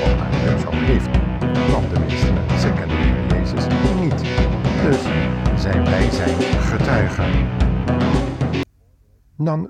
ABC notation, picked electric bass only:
X:1
M:4/4
L:1/16
Q:1/4=111
K:B
V:1 name="Picked electric bass" clef=bass
B,,,2 B,,,2 z D,, B,,,4 B,,2 z4 | B,,,2 B,,,2 z D,, B,,,4 B,,2 z4 | B,,,2 B,,,2 z D,, B,,,4 B,,2 z4 | B,,,2 B,,,2 z A,,, B,,,4 B,,2 z4 |]